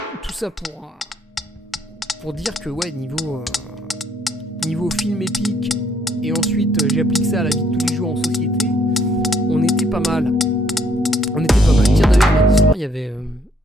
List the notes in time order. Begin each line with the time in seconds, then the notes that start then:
Already playing: G#3 B3 A#4 D#5
0.29 closed hi-hat
0.57 closed hi-hat
0.65 closed hi-hat
1.01 closed hi-hat
1.12 closed hi-hat
1.37 closed hi-hat
1.74 closed hi-hat
2.02 closed hi-hat
2.10 closed hi-hat
2.46 closed hi-hat
2.56 closed hi-hat
2.82 closed hi-hat
3.18 closed hi-hat
3.47 closed hi-hat
3.54 closed hi-hat
3.90 closed hi-hat
4.01 closed hi-hat
4.27 closed hi-hat
4.63 closed hi-hat
4.91 closed hi-hat
4.99 closed hi-hat
5.27 closed hi-hat
5.35 closed hi-hat
5.45 closed hi-hat
5.71 F#5, closed hi-hat
6.07 closed hi-hat
6.35 closed hi-hat
6.43 closed hi-hat
6.79 closed hi-hat
6.90 closed hi-hat
7.15 closed hi-hat
7.52 closed hi-hat
7.80 closed hi-hat
7.88 closed hi-hat
8.24 closed hi-hat
8.34 closed hi-hat
8.60 closed hi-hat
8.96 closed hi-hat
9.25 closed hi-hat
9.33 closed hi-hat
9.69 closed hi-hat
9.79 closed hi-hat
10.05 closed hi-hat
10.41 closed hi-hat
10.69 closed hi-hat
10.77 closed hi-hat
11.05 closed hi-hat
11.13 closed hi-hat
11.23 closed hi-hat
11.49 G#1 G#3 B3 A#4 D#5, kick, closed hi-hat, crash
11.60 mid tom
11.78 mid tom
11.85 closed hi-hat
11.96 mid tom
12.04 kick
12.14 closed hi-hat
12.21 clap, closed hi-hat, mid tom
12.39 mid tom
12.58 closed hi-hat, mid tom